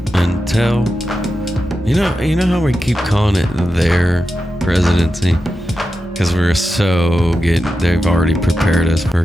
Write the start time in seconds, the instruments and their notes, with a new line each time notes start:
Already playing: sub bass A#1, ambient pad G#3 C#4 D#4 C5
0.07 kick, closed hi-hat
0.15 clap
0.54 closed hi-hat
0.86 sub bass F1, closed hi-hat, low bongo
1.01 closed hi-hat
1.09 clap
1.24 closed hi-hat, low bongo
1.33 sub bass G#1
1.47 closed hi-hat
1.56 sub bass C2, ambient pad A#3, kick
1.71 low bongo
1.94 kick, closed hi-hat
2.04 clap
2.41 closed hi-hat
2.50 sub bass C2
2.73 kick, closed hi-hat, low bongo
2.88 closed hi-hat
2.97 clap
3.11 kick, closed hi-hat
3.20 sub bass D#2
3.35 closed hi-hat
3.43 sub bass F1, ambient pad G#3 F4 D#5, kick
3.58 low bongo
3.82 kick, closed hi-hat
3.90 clap
4.29 closed hi-hat
4.61 sub bass C2, closed hi-hat, low bongo
4.76 closed hi-hat
4.85 clap
4.99 closed hi-hat, low bongo
5.08 sub bass D#1
5.22 closed hi-hat
5.31 sub bass D#1, ambient pad G3 F4 C#5, kick
5.46 low bongo
5.69 kick, closed hi-hat
5.78 clap
5.93 closed hi-hat
6.16 closed hi-hat
7.18 sub bass A#1, ambient pad G#3 C#4 D#4 C5, kick
7.33 low bongo
7.56 kick, closed hi-hat
7.65 clap
7.80 closed hi-hat
8.03 closed hi-hat
8.35 sub bass F1, low bongo
8.50 closed hi-hat
8.59 clap
8.73 closed hi-hat, low bongo
8.82 sub bass G#1
8.97 closed hi-hat
9.05 sub bass C2, ambient pad A#3 D#4, kick